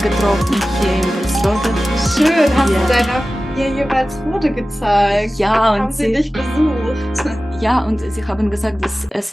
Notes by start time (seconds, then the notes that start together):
Already playing: A#1
0.00 closed hi-hat
0.10 G#3 A#3 C4 C#4 F4 C5 C#5 G#5
0.14 F4
0.21 closed hi-hat
0.41 A#3 F4 C5 C#5 A#5 C#6, kick, closed hi-hat
0.47 closed hi-hat
0.53 snare, closed hi-hat
0.57 closed hi-hat
0.62 A#1 G#5, clap, closed hi-hat
0.73 A#3 F4 C5 C#5 G#5
0.80 G#3 C4 C#4, closed hi-hat
0.84 F4
1.03 A#3 F4 C5 C#5 G#5, closed hi-hat
1.23 A#1, closed hi-hat
1.29 closed hi-hat
1.35 G#5, closed hi-hat
1.39 G#3, closed hi-hat
1.44 A#1 A#3 C4 C#4 F4 C5 C#5 G#5, kick, closed hi-hat
1.55 C#6
1.64 clap, closed hi-hat
1.74 G#3 A#3 C4 C#4 F4 C5 C#5 G#5
1.85 closed hi-hat
2.06 A#3 F4 C5 C#5 A#5 F6, kick, closed hi-hat
2.11 closed hi-hat
2.17 snare, closed hi-hat
2.22 closed hi-hat
2.26 clap, closed hi-hat
2.38 A#3 F4 C5 C#5 G#5
2.47 C#2, closed hi-hat
2.56 G#3 C4 C#4 F6, snare
2.60 F4
2.67 A#3 F4 C5 C#5 F5, closed hi-hat
2.79 A#3 F4 C5 C#5 F5
2.88 closed hi-hat
2.94 closed hi-hat
2.99 snare, closed hi-hat
3.04 G#3 C4, closed hi-hat
3.08 F1 D#4 F4, crash, impact
3.91 clap
5.55 clap
6.35 C#2 G#3 C4 D#4
6.39 F4
7.19 clap
8.84 clap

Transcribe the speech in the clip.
getroffen hier in Walsrode. Schön. Hast Ja. du deiner Familie jeweils Rode gezeigt? Ja, Haben und sie sie, dich besucht? ja, und sie haben gesagt, dass es